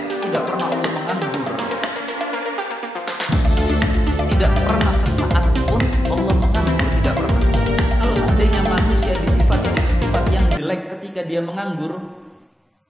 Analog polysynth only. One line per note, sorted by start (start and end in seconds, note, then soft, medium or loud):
0.00 0.25 D4 loud
0.35 0.99 C4 loud
3.32 4.22 A3 loud
4.32 4.96 G3 loud
6.55 7.19 E3 loud
7.29 8.18 A#3 loud
8.28 8.93 A3 loud
10.51 10.57 F4 loud